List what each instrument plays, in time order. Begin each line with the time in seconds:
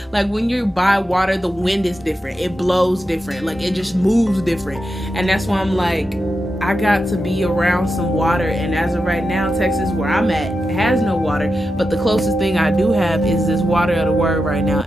Already playing: synth drone C2 G2
3.90 analog synth pad G3
4.37 analog synth pad D#4
5.04 analog synth pad C5
6.47 analog synth pad G5
11.53 synth drone C2 G2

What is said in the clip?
Like when you're by water, the wind is different. It blows different. Like it just moves different. And that's why I'm like, I got to be around some water. And as of right now, Texas, where I'm at, has no water. But the closest thing I do have is this water of the word right now.